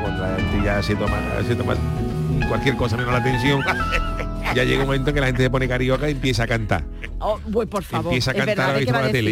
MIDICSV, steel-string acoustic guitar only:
0, 0, Header, 1, 2, 480
1, 0, Start_track
1, 0, Tempo, 340716
1, 1516, Time_signature, 4, 2, 24, 8
1, 12535, End_track
2, 0, Start_track
2, 0, Title_t, "Steel-string acoustic guitar"
2, 0, Program_c, 0, 25
2, 73, Note_on_c, 0, 52, 63
2, 83, Note_on_c, 0, 56, 65
2, 101, Note_on_c, 0, 62, 64
2, 116, Note_on_c, 0, 64, 68
2, 356, Note_off_c, 0, 64, 0
2, 370, Note_off_c, 0, 62, 0
2, 373, Note_on_c, 0, 64, 56
2, 376, Note_off_c, 0, 52, 0
2, 381, Note_off_c, 0, 56, 0
2, 387, Note_on_c, 0, 62, 57
2, 402, Note_on_c, 0, 56, 49
2, 419, Note_on_c, 0, 52, 50
2, 539, Note_on_c, 0, 40, 84
2, 541, Note_off_c, 0, 52, 0
2, 543, Note_off_c, 0, 62, 0
2, 545, Note_off_c, 0, 56, 0
2, 548, Note_on_c, 0, 47, 84
2, 555, Note_off_c, 0, 64, 0
2, 557, Note_on_c, 0, 52, 88
2, 560, Note_on_c, 0, 62, 89
2, 562, Note_on_c, 0, 56, 84
2, 570, Note_on_c, 0, 64, 94
2, 826, Note_off_c, 0, 64, 0
2, 843, Note_on_c, 0, 64, 57
2, 848, Note_off_c, 0, 40, 0
2, 852, Note_off_c, 0, 47, 0
2, 853, Note_off_c, 0, 62, 0
2, 857, Note_off_c, 0, 52, 0
2, 860, Note_off_c, 0, 56, 0
2, 870, Note_on_c, 0, 62, 48
2, 878, Note_on_c, 0, 56, 46
2, 888, Note_on_c, 0, 52, 49
2, 1007, Note_off_c, 0, 52, 0
2, 1024, Note_on_c, 0, 52, 60
2, 1027, Note_off_c, 0, 56, 0
2, 1030, Note_off_c, 0, 64, 0
2, 1036, Note_off_c, 0, 62, 0
2, 1044, Note_on_c, 0, 56, 67
2, 1053, Note_on_c, 0, 62, 66
2, 1067, Note_on_c, 0, 64, 64
2, 1304, Note_off_c, 0, 64, 0
2, 1315, Note_off_c, 0, 62, 0
2, 1320, Note_on_c, 0, 64, 58
2, 1328, Note_off_c, 0, 56, 0
2, 1330, Note_off_c, 0, 52, 0
2, 1332, Note_on_c, 0, 62, 55
2, 1345, Note_on_c, 0, 56, 48
2, 1358, Note_on_c, 0, 52, 45
2, 1491, Note_on_c, 0, 47, 89
2, 1495, Note_off_c, 0, 52, 0
2, 1500, Note_on_c, 0, 51, 100
2, 1502, Note_off_c, 0, 56, 0
2, 1504, Note_off_c, 0, 62, 0
2, 1508, Note_off_c, 0, 64, 0
2, 1508, Note_on_c, 0, 57, 95
2, 1510, Note_on_c, 0, 59, 97
2, 1522, Note_on_c, 0, 66, 95
2, 1782, Note_off_c, 0, 66, 0
2, 1799, Note_on_c, 0, 66, 55
2, 1803, Note_off_c, 0, 47, 0
2, 1804, Note_off_c, 0, 59, 0
2, 1807, Note_off_c, 0, 51, 0
2, 1811, Note_off_c, 0, 57, 0
2, 1821, Note_on_c, 0, 59, 48
2, 1838, Note_on_c, 0, 57, 44
2, 1968, Note_on_c, 0, 51, 63
2, 1969, Note_off_c, 0, 57, 0
2, 1982, Note_off_c, 0, 59, 0
2, 1986, Note_off_c, 0, 66, 0
2, 1986, Note_on_c, 0, 57, 66
2, 1999, Note_on_c, 0, 59, 67
2, 2007, Note_on_c, 0, 66, 77
2, 2252, Note_off_c, 0, 66, 0
2, 2269, Note_on_c, 0, 66, 62
2, 2275, Note_off_c, 0, 59, 0
2, 2281, Note_off_c, 0, 51, 0
2, 2289, Note_off_c, 0, 57, 0
2, 2292, Note_on_c, 0, 59, 56
2, 2317, Note_on_c, 0, 57, 51
2, 2451, Note_on_c, 0, 47, 94
2, 2452, Note_off_c, 0, 57, 0
2, 2455, Note_on_c, 0, 51, 97
2, 2456, Note_off_c, 0, 59, 0
2, 2461, Note_off_c, 0, 66, 0
2, 2468, Note_on_c, 0, 57, 94
2, 2473, Note_on_c, 0, 59, 91
2, 2477, Note_on_c, 0, 66, 90
2, 2738, Note_off_c, 0, 66, 0
2, 2754, Note_on_c, 0, 66, 66
2, 2759, Note_off_c, 0, 59, 0
2, 2761, Note_off_c, 0, 47, 0
2, 2763, Note_off_c, 0, 51, 0
2, 2770, Note_off_c, 0, 57, 0
2, 2775, Note_on_c, 0, 59, 58
2, 2797, Note_on_c, 0, 57, 52
2, 2933, Note_on_c, 0, 51, 69
2, 2935, Note_off_c, 0, 57, 0
2, 2943, Note_off_c, 0, 66, 0
2, 2951, Note_on_c, 0, 57, 67
2, 2953, Note_off_c, 0, 59, 0
2, 2968, Note_on_c, 0, 59, 72
2, 2980, Note_on_c, 0, 66, 74
2, 3210, Note_off_c, 0, 66, 0
2, 3227, Note_on_c, 0, 66, 61
2, 3234, Note_off_c, 0, 59, 0
2, 3242, Note_off_c, 0, 51, 0
2, 3251, Note_off_c, 0, 57, 0
2, 3251, Note_on_c, 0, 59, 54
2, 3271, Note_on_c, 0, 57, 52
2, 3408, Note_off_c, 0, 57, 0
2, 3408, Note_on_c, 0, 47, 82
2, 3416, Note_off_c, 0, 59, 0
2, 3419, Note_off_c, 0, 66, 0
2, 3421, Note_on_c, 0, 51, 90
2, 3425, Note_on_c, 0, 57, 80
2, 3433, Note_on_c, 0, 59, 98
2, 3435, Note_on_c, 0, 66, 87
2, 3687, Note_off_c, 0, 66, 0
2, 3704, Note_on_c, 0, 66, 57
2, 3713, Note_off_c, 0, 59, 0
2, 3719, Note_off_c, 0, 47, 0
2, 3726, Note_off_c, 0, 51, 0
2, 3728, Note_off_c, 0, 57, 0
2, 3730, Note_on_c, 0, 59, 47
2, 3752, Note_on_c, 0, 57, 44
2, 3896, Note_on_c, 0, 51, 63
2, 3897, Note_off_c, 0, 66, 0
2, 3898, Note_off_c, 0, 57, 0
2, 3910, Note_off_c, 0, 59, 0
2, 3915, Note_on_c, 0, 57, 58
2, 3928, Note_on_c, 0, 59, 65
2, 3941, Note_on_c, 0, 66, 69
2, 4182, Note_off_c, 0, 66, 0
2, 4199, Note_on_c, 0, 66, 53
2, 4203, Note_off_c, 0, 51, 0
2, 4211, Note_off_c, 0, 59, 0
2, 4212, Note_off_c, 0, 57, 0
2, 4228, Note_on_c, 0, 59, 49
2, 4241, Note_on_c, 0, 57, 47
2, 4377, Note_off_c, 0, 57, 0
2, 4384, Note_off_c, 0, 66, 0
2, 4384, Note_on_c, 0, 47, 82
2, 4391, Note_off_c, 0, 59, 0
2, 4392, Note_on_c, 0, 51, 82
2, 4394, Note_on_c, 0, 57, 81
2, 4407, Note_on_c, 0, 66, 86
2, 4408, Note_on_c, 0, 59, 87
2, 4663, Note_off_c, 0, 66, 0
2, 4680, Note_on_c, 0, 66, 57
2, 4685, Note_off_c, 0, 59, 0
2, 4687, Note_off_c, 0, 47, 0
2, 4691, Note_off_c, 0, 51, 0
2, 4691, Note_off_c, 0, 57, 0
2, 4702, Note_on_c, 0, 59, 54
2, 4723, Note_on_c, 0, 57, 46
2, 4855, Note_on_c, 0, 51, 57
2, 4860, Note_off_c, 0, 57, 0
2, 4865, Note_off_c, 0, 66, 0
2, 4870, Note_off_c, 0, 59, 0
2, 4877, Note_on_c, 0, 57, 61
2, 4887, Note_on_c, 0, 59, 64
2, 4900, Note_on_c, 0, 66, 67
2, 5139, Note_off_c, 0, 66, 0
2, 5155, Note_on_c, 0, 66, 54
2, 5158, Note_off_c, 0, 59, 0
2, 5162, Note_off_c, 0, 51, 0
2, 5173, Note_off_c, 0, 57, 0
2, 5175, Note_on_c, 0, 59, 46
2, 5202, Note_on_c, 0, 57, 49
2, 5324, Note_on_c, 0, 40, 79
2, 5342, Note_off_c, 0, 66, 0
2, 5352, Note_off_c, 0, 59, 0
2, 5355, Note_on_c, 0, 47, 80
2, 5365, Note_off_c, 0, 57, 0
2, 5371, Note_on_c, 0, 52, 90
2, 5389, Note_on_c, 0, 56, 96
2, 5415, Note_on_c, 0, 62, 86
2, 5429, Note_on_c, 0, 64, 100
2, 10327, Note_off_c, 0, 40, 0
2, 10358, Note_off_c, 0, 47, 0
2, 10374, Note_off_c, 0, 52, 0
2, 10392, Note_off_c, 0, 56, 0
2, 10418, Note_off_c, 0, 62, 0
2, 10432, Note_off_c, 0, 64, 0
2, 12535, End_track
0, 0, End_of_file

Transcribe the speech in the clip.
cuando la gente ya se toma se toma cualquier cosa menos la atención, ya llega un momento en que la gente se pone carioca y empieza a cantar. Oh, pues por favor. empieza a es cantar verdad, ¿de a la tele.